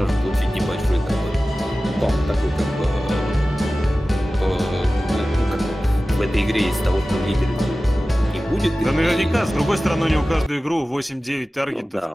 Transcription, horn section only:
2.35 2.55 F#3 medium
2.35 2.55 F#4 medium
2.60 2.80 A3 medium
2.60 2.80 A4 medium
2.85 3.05 F#3 medium
2.85 3.05 F#4 medium
3.09 3.56 A3 medium
3.09 3.56 A4 loud
3.61 3.95 A3 loud
3.61 3.95 A4 loud
4.36 4.56 F#3 medium
4.36 4.55 F#4 medium
4.61 4.80 G3 medium
4.61 4.80 G4 medium
4.86 5.06 F#3 medium
4.86 5.06 F#4 medium
5.12 5.82 E3 loud
5.12 5.82 E4 loud
10.35 10.46 F#3 medium
10.35 10.46 F#4 medium

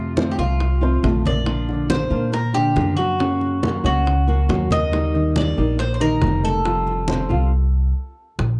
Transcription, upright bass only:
0.00 0.33 F2 medium
0.38 0.99 C2 medium
1.03 2.05 A#1 medium
2.11 2.72 A#2 medium
2.76 3.78 F#2 medium
3.84 4.45 C#2 medium
4.50 5.51 D#2 medium
5.58 6.19 A#1 medium
6.23 7.24 F1 medium
7.30 7.91 C2 medium
8.39 8.59 A#1 medium

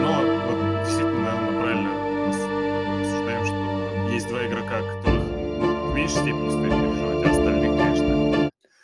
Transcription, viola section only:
0.00 0.59 E4 soft
0.60 1.70 E4 soft
1.72 3.95 D4 soft
5.08 5.16 F4 soft
5.61 5.69 F4 soft
6.15 6.23 F4 soft
6.71 6.79 F4 soft
7.24 7.32 F4 soft
7.79 7.87 F4 soft
8.33 8.41 F4 soft

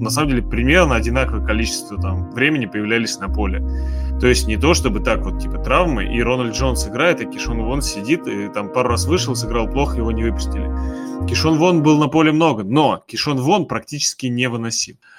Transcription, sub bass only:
0.00 0.20 A#2 medium
0.24 0.54 F1 medium
0.53 1.65 C2 loud
1.97 2.22 F2 loud
3.27 4.25 C2 loud
4.27 4.53 C2 loud
4.56 4.82 D#2 medium
4.85 5.11 G1 medium
5.13 6.27 G1 loud
6.58 6.84 C2 loud
7.45 7.70 G1 loud
7.74 7.87 G1 medium
8.89 9.15 F2 loud
9.18 9.44 A#2 medium
9.47 9.77 F1 medium
9.76 10.88 C2 loud
11.20 11.46 F2 loud

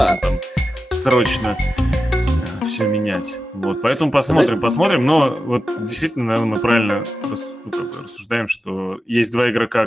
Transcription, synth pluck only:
0.00 0.21 F#4 medium
0.23 0.41 C5 medium
0.91 1.09 F#4 medium
1.10 1.24 C5 medium
1.25 1.36 C4 medium
1.44 1.58 F#5 loud
1.78 1.92 C4 medium
1.93 2.04 C5 medium
2.12 2.26 F#4 loud
2.27 2.45 C4 medium
2.61 2.72 A#3 medium
2.81 2.95 C5 medium
3.15 3.62 C#4 medium
3.63 3.81 F4 medium
4.31 4.50 C#4 medium
4.50 4.65 F4 medium
4.65 4.76 A#3 medium
4.84 4.99 C5 medium
5.18 5.66 C#4 medium
5.68 5.86 F4 medium
6.36 6.54 C#4 medium
6.55 6.69 F4 medium
6.70 6.81 A#3 medium
6.90 7.04 C5 medium
7.24 7.71 C#4 medium
7.73 7.91 F4 medium

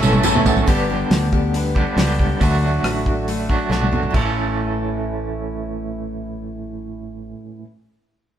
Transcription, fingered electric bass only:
0.00 0.35 A1 loud
0.45 0.63 A1 medium
0.67 1.03 G1 medium
1.10 1.83 D2 medium
1.97 2.33 C#2 medium
2.41 2.77 D2 medium
2.83 3.57 A1 medium
3.69 4.07 B1 medium
4.14 7.33 A1 medium

